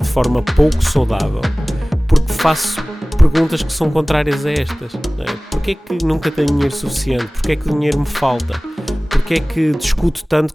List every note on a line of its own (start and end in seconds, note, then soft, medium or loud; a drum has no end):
0.00 kick loud
0.00 mid tom medium
0.24 0.42 G#1 loud
0.24 0.32 G#3 loud
0.24 closed hi-hat medium
0.24 low bongo medium
0.38 0.42 G#3 medium
0.48 kick loud
0.48 clap medium
0.62 0.68 A#3 medium
0.72 0.90 D#2 loud
0.72 closed hi-hat medium
0.86 clap medium
0.96 1.04 D#4 medium
0.96 kick loud
1.10 low bongo medium
1.20 1.38 G#1 loud
1.20 1.25 G#3 loud
1.20 closed hi-hat medium
1.20 mid tom medium
1.44 1.52 G#3 loud
1.44 kick loud
1.44 clap medium
1.58 1.62 G#3 medium
1.58 mid tom medium
1.68 1.86 G#1 medium
1.68 closed hi-hat medium
1.68 low bongo medium
1.82 1.88 A#3 medium
1.92 kick loud
2.16 2.34 G#1 loud
2.16 2.24 A#3 medium
2.16 closed hi-hat medium
2.30 2.36 G#3 loud
2.30 low bongo medium
2.40 2.45 B3 medium
2.40 clap medium
2.64 2.72 G#3 medium
2.64 closed hi-hat medium
2.78 2.84 D#4 medium
2.78 clap medium
2.78 low bongo medium
2.88 2.93 G#3 loud
3.02 low bongo medium
3.12 3.30 G#1 loud
3.12 3.20 G#3 loud
3.12 closed hi-hat medium
3.26 3.30 G#3 medium
3.36 clap medium
3.50 3.56 A#3 medium
3.60 3.78 G#1 medium
3.60 closed hi-hat medium
3.60 low bongo medium
3.84 3.92 D#4 medium
3.84 mid tom medium
4.08 4.26 G#1 medium
4.08 4.13 G#3 loud
4.08 closed hi-hat medium
4.08 low bongo soft
4.32 4.40 G#3 medium
4.32 clap medium
4.46 4.50 G#3 medium
4.56 4.74 D#2 medium
4.56 closed hi-hat medium
4.70 4.76 A#3 medium
4.70 clap medium
4.94 low bongo medium
5.04 5.22 G#1 loud
5.04 5.12 D#4 medium
5.04 closed hi-hat medium
5.04 high bongo medium
5.28 5.33 G#3 loud
5.28 clap medium
5.52 5.70 G#1 medium
5.52 5.60 G#3 loud
5.52 closed hi-hat medium
5.52 low bongo medium
5.66 5.70 G#3 medium
5.90 5.96 A#3 medium
5.90 high bongo medium
6.00 6.18 G#1 medium
6.00 closed hi-hat medium
6.14 low bongo soft
6.24 6.32 D#4 medium
6.24 clap medium
6.38 high bongo medium
6.48 6.66 D#2 medium
6.48 6.53 G#3 medium
6.48 closed hi-hat medium
6.62 clap medium
6.62 low bongo medium
6.72 6.80 G#3 loud
6.86 6.90 G#3 medium
6.86 low bongo medium
6.96 7.14 G#1 medium
6.96 closed hi-hat medium
7.10 7.16 A#3 medium
7.20 clap medium
7.44 7.62 G#1 medium
7.44 7.52 D#4 medium
7.44 closed hi-hat medium
7.44 low bongo medium
7.68 7.73 G#3 loud
7.68 mid tom medium
7.92 8.10 G#1 loud
7.92 8.00 G#3 loud
7.92 closed hi-hat medium
7.92 low bongo medium
8.06 8.10 G#3 medium
8.16 clap medium
8.30 8.36 A#3 medium
8.40 8.58 D#2 medium
8.40 closed hi-hat medium
8.53 clap medium
8.64 8.72 D#4 medium
8.78 low bongo medium
8.88 9.06 G#1 loud
8.88 8.93 G#3 loud
8.88 closed hi-hat medium
8.88 high bongo medium
9.12 9.20 G#3 loud
9.12 clap medium
9.26 9.30 G#3 medium
9.36 9.54 G#1 medium
9.36 closed hi-hat medium
9.36 low bongo medium
9.50 9.56 A#3 medium
9.74 high bongo medium
9.84 10.02 F#1 loud
9.84 9.89 G#3 medium
9.84 closed hi-hat medium
9.98 low bongo medium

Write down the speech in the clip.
de forma pouco saudável, porque faço perguntas que são contrárias a estas. Não é? Porquê que nunca tenho dinheiro suficiente? Porquê é que o dinheiro me falta? Porquê é que discuto tanto